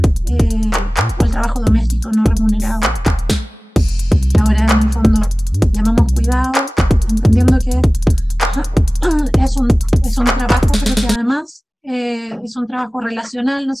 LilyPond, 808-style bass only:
\new Staff \with { instrumentName = "808-style bass" } { \clef bass \time 4/4 \key ees \mixolydian \tempo 4 = 129 ees,,8 ees,16 ees,,4~ ees,,16 bes,16 ees,,16 ees,,4 bes,,8~ | bes,,16 r8 ees,,4~ ees,,16 bes,,16 ees,,16 ees,,8 r4 | f,,8. c,8 c,4. f,,4 aes,16 | f,,8. c,4 r8. f,,4 f,8 |
ees,,8 ees,16 ees,,8 ees,,4. ees,,4~ ees,,16 | ees,,8. ees,,8 ees,,4~ ees,,16 ees,,4 g,,16 ees,,16 | }